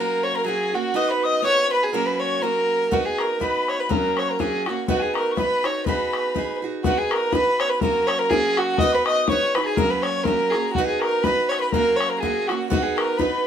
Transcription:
Already playing: steel-string acoustic guitar F#3 A#3, fiddle A#4, tin whistle A#5
0.00 steel-string acoustic guitar C#4 F#4
0.24 fiddle C#5, tin whistle C#6
0.35 fiddle A#4, tin whistle A#5
0.44 steel-string acoustic guitar F#3 A#3 C#4 F#4, fiddle G#4, tin whistle G#5
0.73 steel-string acoustic guitar A#3 C#4 F#4, fiddle F#4, tin whistle F#5
0.94 steel-string acoustic guitar B3 D#4 F#4 B4, fiddle D#5, tin whistle D#6
1.09 fiddle B4, tin whistle B5
1.23 fiddle D#5, tin whistle D#6
1.39 steel-string acoustic guitar B3, tin whistle D#6
1.43 steel-string acoustic guitar D#4 F#4 B4, fiddle C#5, tin whistle C#6
1.71 fiddle B4, tin whistle B5
1.84 fiddle G#4, tin whistle G#5
1.93 steel-string acoustic guitar F#3 A#3 C#4 F#4, fiddle A#4, tin whistle A#5
2.06 fiddle B4, tin whistle B5
2.19 fiddle C#5, tin whistle C#6
2.42 steel-string acoustic guitar F#3 A#3 C#4 F#4, fiddle A#4, tin whistle A#5
2.90 steel-string acoustic guitar B3 D#4 F#4 B4, fiddle F#4, tin whistle F#5, bodhran
3.05 fiddle G#4, tin whistle G#5
3.18 fiddle A#4, tin whistle A#5, bodhran
3.40 steel-string acoustic guitar B3 D#4 F#4 B4, tin whistle B5, bodhran
3.44 fiddle B4
3.68 fiddle C#5, bodhran
3.79 fiddle B4, tin whistle B5
3.89 steel-string acoustic guitar F#3 A#3 C#4 F#4, fiddle A#4, tin whistle A#5, bodhran
4.17 fiddle C#5, tin whistle C#6, bodhran
4.29 fiddle A#4, tin whistle A#5
4.39 steel-string acoustic guitar F#3 A#3 C#4 F#4, fiddle G#4, tin whistle G#5, bodhran
4.66 steel-string acoustic guitar A#3 C#4 F#4, fiddle F#4, tin whistle F#5, bodhran
4.87 steel-string acoustic guitar B3 D#4 F#4 B4, fiddle F#4, tin whistle F#5, bodhran
5.00 fiddle G#4, tin whistle G#5
5.14 fiddle A#4, tin whistle A#5, bodhran
5.31 tin whistle C#6
5.37 steel-string acoustic guitar B3 D#4 F#4 B4, fiddle B4, tin whistle B5, bodhran
5.63 steel-string acoustic guitar D#4 F#4 B4, fiddle C#5, bodhran
5.86 steel-string acoustic guitar B3 D#4 F#4 G#4, fiddle B4, tin whistle B5, bodhran
6.13 bodhran
6.35 steel-string acoustic guitar B3 D#4 F#4 G#4, bodhran
6.62 steel-string acoustic guitar D#4 F#4 G#4
6.84 steel-string acoustic guitar B3 D#4 F#4 B4, fiddle F#4, tin whistle F#5, bodhran
6.97 fiddle G#4, tin whistle G#5
7.11 fiddle A#4, tin whistle A#5, bodhran
7.32 steel-string acoustic guitar B3 D#4 F#4 B4, fiddle B4, tin whistle B5, bodhran
7.59 fiddle C#5, tin whistle C#6, bodhran
7.70 fiddle B4, tin whistle B5
7.80 steel-string acoustic guitar F#3 A#3 C#4, fiddle A#4, tin whistle A#5, bodhran
7.84 steel-string acoustic guitar F#4
8.07 fiddle C#5, tin whistle C#6, bodhran
8.19 fiddle A#4, tin whistle A#5
8.31 steel-string acoustic guitar F#3 A#3 C#4 F#4, fiddle G#4, tin whistle G#5, bodhran
8.56 fiddle F#4, tin whistle F#5, bodhran
8.78 steel-string acoustic guitar B3 D#4, fiddle D#5, tin whistle D#6, bodhran
8.82 steel-string acoustic guitar F#4 B4
8.93 fiddle B4, tin whistle B5
9.06 fiddle D#5, tin whistle D#6, bodhran
9.28 steel-string acoustic guitar B3 D#4 F#4, fiddle C#5, tin whistle C#6, bodhran
9.32 steel-string acoustic guitar B4
9.55 steel-string acoustic guitar D#4 F#4 B4, fiddle B4, tin whistle B5, bodhran
9.65 fiddle G#4, tin whistle G#5
9.77 steel-string acoustic guitar F#3 A#3 C#4 F#4, fiddle A#4, tin whistle A#5, bodhran
9.90 fiddle B4, tin whistle B5
10.02 fiddle C#5, tin whistle C#6, bodhran
10.24 steel-string acoustic guitar F#3 A#3 C#4, fiddle A#4, tin whistle A#5, bodhran
10.29 steel-string acoustic guitar F#4
10.50 steel-string acoustic guitar F#4, fiddle G#4, bodhran
10.55 steel-string acoustic guitar A#3 C#4
10.73 fiddle F#4, tin whistle F#5, bodhran
10.78 steel-string acoustic guitar B3 D#4 F#4 B4
10.87 fiddle G#4, tin whistle G#5
11.00 fiddle A#4, tin whistle A#5, bodhran
11.23 steel-string acoustic guitar B3 D#4 F#4, fiddle B4, tin whistle B5, bodhran
11.27 steel-string acoustic guitar B4
11.49 fiddle C#5, tin whistle C#6, bodhran
11.61 fiddle B4, tin whistle B5
11.71 steel-string acoustic guitar F#3 A#3 C#4, fiddle A#4, tin whistle A#5, bodhran
11.75 steel-string acoustic guitar F#4
11.96 fiddle C#5, tin whistle C#6
12.01 bodhran
12.09 fiddle A#4, tin whistle A#5
12.19 steel-string acoustic guitar F#3 A#3, fiddle G#4, tin whistle G#5, bodhran
12.24 steel-string acoustic guitar C#4 F#4
12.47 steel-string acoustic guitar A#3 C#4 F#4, fiddle F#4, tin whistle F#5, bodhran
12.70 steel-string acoustic guitar B3 D#4 F#4 B4, fiddle F#4, tin whistle F#5, bodhran
12.82 fiddle G#4
12.96 fiddle A#4, tin whistle A#5, bodhran
13.17 steel-string acoustic guitar B3 D#4 F#4 B4, fiddle B4, tin whistle B5, bodhran

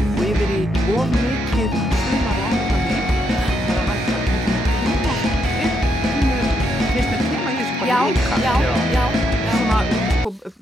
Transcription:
Already playing: picked electric bass G#2
0.00 distorted electric guitar C#3 G#3
0.16 picked electric bass G#1, distorted electric guitar C#3 G#3, snare
0.34 picked electric bass A1, distorted electric guitar A2 E3 A3, kick, snare
0.56 picked electric bass A1, distorted electric guitar A2 E3
0.75 picked electric bass A1, distorted electric guitar A2 E3 A3, kick, snare
0.94 picked electric bass A1, distorted electric guitar A2 E3, snare
1.13 picked electric bass C#2, distorted electric guitar C#3 G#3 C#4, overdriven electric guitar B3, kick, snare
1.32 picked electric bass C#2, distorted electric guitar C#3 G#3 C#4, overdriven electric guitar B3
1.53 picked electric bass G#1, distorted electric guitar C#3 G#3, lead electric guitar A#5, kick, snare
1.72 picked electric bass F2, distorted electric guitar C#3 G#3, lead electric guitar G#5, snare
1.90 picked electric bass F#1, distorted electric guitar F#2 C#3 F#3 A#3 C#4 F#4, lead electric guitar A#5, kick, crash
2.10 picked electric bass F#1, distorted electric guitar F#2 C#3 F#3 A#3 C#4 F#4, snare
2.21 kick
2.30 picked electric bass F#1, distorted electric guitar F#2 C#3 F#3 A#3 C#4 F#4, kick, open hi-hat
2.48 picked electric bass F#1, distorted electric guitar F#2 C#3 F#3 A#3 C#4 F#4, snare
2.53 lead electric guitar F#5
2.68 picked electric bass F#1, distorted electric guitar F#2 C#3 F#3 A#3 C#4 F#4, kick, open hi-hat
2.72 lead electric guitar F#5
2.87 picked electric bass F#1, distorted electric guitar F#2 C#3 F#3 A#3 C#4 F#4, snare
3.08 picked electric bass F#1, distorted electric guitar F#2 C#3 F#3 A#3 C#4 F#4, kick, open hi-hat
3.28 picked electric bass B1, distorted electric guitar B2 F#3 B3 D#4, snare
3.38 kick
3.47 picked electric bass B1, distorted electric guitar B2 F#3 B3 D#4, lead electric guitar D#5, kick, open hi-hat
3.66 distorted electric guitar B2 F#3 B3 D#4, snare
3.77 kick
3.87 picked electric bass B1, distorted electric guitar B2 F#3 B3 D#4, kick, open hi-hat
4.07 picked electric bass B1, distorted electric guitar B2 F#3 B3 D#4, snare
4.27 picked electric bass B1, distorted electric guitar B2 F#3 B3 D#4, kick, open hi-hat
4.47 picked electric bass B1, distorted electric guitar B2 F#3 B3 D#4, snare
4.65 picked electric bass G#2, distorted electric guitar B2 F#3 B3 D#4, lead electric guitar A#5, kick, open hi-hat
4.85 picked electric bass D#2, distorted electric guitar B2 F#3 B3 D#4, lead electric guitar G#5, snare
4.95 kick
5.03 picked electric bass E1, overdriven electric guitar E3 G#3 B3, lead electric guitar A#5, kick, crash
5.07 distorted electric guitar E3 G#3 B3 E4
5.24 picked electric bass E1, distorted electric guitar E3 G#3 B3 E4, lead electric guitar G#5, snare
5.34 kick
5.43 picked electric bass E1, distorted electric guitar E3 G#3 B3 E4, lead electric guitar F#5, kick, open hi-hat
5.63 picked electric bass E1, distorted electric guitar E3 G#3 B3 E4, lead electric guitar F#5, snare
5.82 picked electric bass E1, distorted electric guitar E3 G#3 B3 E4, lead electric guitar G#5, kick, open hi-hat
6.02 picked electric bass E1, distorted electric guitar E3 G#3 B3 E4, snare
6.21 picked electric bass E1, distorted electric guitar E3 G#3 B3 E4, kick, open hi-hat
6.40 picked electric bass G#1, distorted electric guitar E3 G#3 B3 E4, lead electric guitar G#5, snare
6.51 kick
6.60 picked electric bass F#1, distorted electric guitar F#2 C#3 F#3 A#3 C#4, lead electric guitar C#5, kick, open hi-hat
6.80 distorted electric guitar F#2 C#3 F#3 A#3 C#4, lead electric guitar F#5, snare
6.89 kick
6.98 picked electric bass F#1, distorted electric guitar F#2 C#3 F#3 A#3 C#4, kick, open hi-hat
7.19 picked electric bass D#2, distorted electric guitar F#2 C#3 F#3 A#3 C#4, snare
7.36 distorted electric guitar F#2, overdriven electric guitar C#3 F#3, lead electric guitar A#5
7.40 distorted electric guitar C#3 F#3 A#3 C#4
7.58 distorted electric guitar F#2 C#3 F#3 A#3 C#4, lead electric guitar G#5
7.75 distorted electric guitar F#2 C#3 F#3 A#3 C#4
7.79 lead electric guitar A#5
7.95 distorted electric guitar F#2 C#3 F#3 A#3 C#4
8.15 picked electric bass E1, distorted electric guitar E3 G#3 B3 E4, lead electric guitar C#5, kick, crash
8.35 picked electric bass E1, distorted electric guitar E3 G#3 B3 E4, lead electric guitar D#5, snare
8.55 picked electric bass E1, distorted electric guitar E3 G#3 B3 E4, lead electric guitar C#5, kick, ride
8.75 picked electric bass E2, distorted electric guitar E3 G#3 B3 E4, lead electric guitar D#5, snare
8.93 picked electric bass A1, distorted electric guitar A2 E3 A3 C#4 E4, lead electric guitar D#5, kick, ride
9.13 picked electric bass A1, distorted electric guitar A2 E3 A3 C#4 E4, lead electric guitar E5, snare
9.23 kick
9.32 picked electric bass A1, distorted electric guitar A2 E3 A3 C#4 E4, kick, ride
9.53 picked electric bass B1, distorted electric guitar B2 F#3 B3 D#4, lead electric guitar F#5, snare
9.71 picked electric bass B1, distorted electric guitar B2 F#3 B3, lead electric guitar D#5, kick, ride
9.75 distorted electric guitar D#4
9.91 picked electric bass B1, distorted electric guitar B2 F#3 B3 D#4, lead electric guitar F#5, snare
10.10 picked electric bass B1, distorted electric guitar B2 F#3 B3 D#4, kick, ride

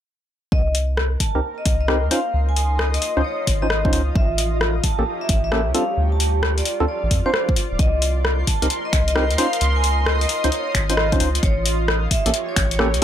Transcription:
0.52 sub bass C2, ambient pad A#4, vibraphone D#5, kick
0.75 open hi-hat
0.95 ambient pad D#5, cross-stick
1.17 vibraphone A5, ambient pad C6, kick, open hi-hat
1.35 sub bass C2, synth stab C4 D#4 G4 A#4
1.58 vibraphone D#5
1.66 sub bass C2, kick, open hi-hat
1.81 vibraphone D#5
1.88 synth stab C4 D#4 G4 A#4, cross-stick
2.03 sub bass D#2
2.11 synth stab C#4 D#4 F4 C5, ambient pad F4, vibraphone F5, open hi-hat
2.34 sub bass C#2
2.49 vibraphone G#5
2.56 open hi-hat
2.79 cross-stick
2.94 vibraphone D#5, open hi-hat
3.02 open hi-hat
3.17 sub bass C#2, synth stab C#4 D#4 F4 C5
3.24 vibraphone C#5
3.47 sub bass G#1, kick, open hi-hat
3.62 synth stab C#4 D#4 F4 C5, vibraphone D#5
3.70 cross-stick
3.85 synth stab C#4 D#4 F4 C5, kick
3.93 sub bass C#2, synth stab C#4 D#4 F4 C5, open hi-hat
4.16 sub bass A1, ambient pad G4, vibraphone E5, kick
4.37 ambient pad A#5, open hi-hat
4.58 ambient pad C#5, cross-stick
4.84 vibraphone A5, kick, open hi-hat
4.99 sub bass A1, synth stab A#3 C#4 G4 A4
5.21 vibraphone E5
5.29 sub bass A1, kick, open hi-hat
5.44 vibraphone E5
5.52 synth stab A#3 C#4 G4 A4, cross-stick
5.67 sub bass C#2
5.75 synth stab C4 D4 F4 A4, ambient pad F4, vibraphone F5, open hi-hat
5.90 ambient pad D5
5.97 sub bass D2
6.12 vibraphone A5
6.20 open hi-hat
6.43 cross-stick
6.58 vibraphone D5, open hi-hat
6.65 ambient pad C6, open hi-hat
6.80 sub bass D2, synth stab C4 D4 F4 A4
6.88 vibraphone D5
7.03 sub bass A1
7.11 sub bass F2, kick, open hi-hat
7.26 synth stab C4 D4 F4 C5, vibraphone C5
7.34 cross-stick
7.49 kick
7.56 open hi-hat
7.71 sub bass D1
7.79 sub bass C2, ambient pad A#4, vibraphone D#5, kick, closed hi-hat
8.02 open hi-hat
8.23 ambient pad D#5, cross-stick
8.47 vibraphone A5, kick, open hi-hat
8.62 sub bass C2, synth stab C4 D#4 G4 A#4, closed hi-hat
8.70 closed hi-hat
8.85 vibraphone D#5
8.93 sub bass C2, finger snap, kick, open hi-hat
9.08 vibraphone D#5, closed hi-hat
9.16 synth stab C4 D#4 G4 A#4, cross-stick
9.31 sub bass D#2, closed hi-hat
9.38 synth stab C#4 D#4 F4 C5, ambient pad F4, vibraphone F5, open hi-hat
9.53 closed hi-hat
9.61 sub bass C#2, closed hi-hat
9.76 vibraphone G#5
9.84 open hi-hat
10.06 cross-stick
10.21 vibraphone D#5, open hi-hat
10.29 open hi-hat
10.44 sub bass C#2, synth stab C#4 D#4 F4 C5, closed hi-hat
10.52 vibraphone C#5, closed hi-hat
10.75 sub bass G#1, finger snap, kick, open hi-hat
10.90 synth stab C#4 D#4 F4 C5, vibraphone D#5, closed hi-hat
10.97 cross-stick
11.12 synth stab C#4 D#4 F4 C5, kick, closed hi-hat
11.20 sub bass C#2, synth stab C#4 D#4 F4 C5, open hi-hat
11.35 closed hi-hat
11.43 sub bass A1, ambient pad G4, vibraphone C#5, kick, closed hi-hat
11.53 ambient pad C#5
11.66 open hi-hat
11.88 cross-stick
12.11 vibraphone E5, kick, open hi-hat
12.26 sub bass A1, synth stab A#3 C#4 G4 A4, closed hi-hat
12.34 closed hi-hat
12.49 vibraphone C#5
12.56 sub bass A1, finger snap, kick, open hi-hat
12.71 vibraphone C#5, closed hi-hat
12.79 synth stab A#3 C#4 G4 A4, cross-stick
12.94 sub bass C#2, closed hi-hat

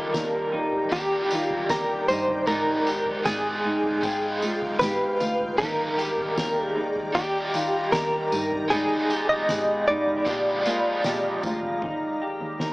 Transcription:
Already playing: overdriven electric guitar D#3 G3 A#3 D4 G4, clean electric guitar G4 A#4, ambient pad G4 D5 G5 A#5
0.13 cello D#2, clean electric guitar A#4, snare, tambourine
0.52 cello D#2, clean electric guitar D#4
0.72 floor tom
0.89 cello D#2, overdriven electric guitar D#3 G3 A#3, clean electric guitar G4, kick, tambourine
0.95 overdriven electric guitar D4 G4
1.31 cello D#3, clean electric guitar F4, tambourine
1.50 floor tom
1.69 cello D#2, clean electric guitar G4 A#4, snare, tambourine
2.08 cello G2, clean electric guitar D#4 C5, tambourine
2.28 floor tom
2.46 overdriven electric guitar G#2 D#3 G#3 B3 F4 G#4, cello G#2, ambient pad G#3 F5, clean electric guitar D#4 A#4, floor tom, tambourine
2.87 clean electric guitar G4, tambourine
3.06 floor tom
3.23 cello G#2, overdriven electric guitar G#3 B3 F4, clean electric guitar G#4, snare, tambourine
3.28 overdriven electric guitar G#4
3.64 cello G#2, clean electric guitar D#4
3.84 floor tom
4.01 overdriven electric guitar G#2 G#3, cello G#2, clean electric guitar G5, kick, tambourine
4.06 overdriven electric guitar B3 F4 G#4
4.42 cello G#3, clean electric guitar F4, tambourine
4.62 floor tom
4.79 cello G#2, clean electric guitar G4 B4, snare, tambourine
5.20 cello D2, clean electric guitar F4, tambourine
5.40 floor tom
5.57 cello D#2, overdriven electric guitar D#3 G3 A#3, clean electric guitar D#4 A#4, ambient pad G4 D5 A#5, kick, floor tom, tambourine
5.62 overdriven electric guitar D4 G4
5.98 clean electric guitar G4, tambourine
6.18 floor tom
6.37 cello D#2, clean electric guitar A#4, snare, tambourine
6.65 clean electric guitar G#4
6.76 cello D#2, clean electric guitar D#4
6.96 floor tom
7.12 cello D#2, overdriven electric guitar D#3 G3 A#3, clean electric guitar G4, kick, tambourine
7.18 overdriven electric guitar D4 G4
7.54 cello D#3, clean electric guitar F4, tambourine
7.92 cello D#2, clean electric guitar G4 A#4, snare, tambourine
8.32 cello G2, clean electric guitar D#4, tambourine
8.52 floor tom
8.68 cello G#2, overdriven electric guitar G#3 B3, clean electric guitar D#4 G#4, floor tom, tambourine
8.73 ambient pad G#3 F5 B5, overdriven electric guitar D#4 F4
9.10 clean electric guitar G4, tambourine
9.29 clean electric guitar D#5, floor tom
9.49 cello G#2, clean electric guitar G#4, snare, tambourine
9.88 cello G#2, clean electric guitar D#4 D5
10.07 floor tom
10.25 overdriven electric guitar A#2 D3 F3 G#3 D4 F4, cello A#2, clean electric guitar G4, ambient pad D5 A#5, kick, tambourine
10.63 overdriven electric guitar G#3 D4 F4, cello A#3, clean electric guitar F4, tambourine
10.67 overdriven electric guitar F3
11.04 cello A#2, clean electric guitar G4, snare, tambourine
11.43 cello D2, clean electric guitar F4, kick, tambourine
11.63 floor tom
11.81 cello D#2, ambient pad D#3 D#4 A#4 G5, clean electric guitar D#4, kick, floor tom
12.22 clean electric guitar G4
12.41 cello D#2
12.60 cello D#2, clean electric guitar A#4, snare

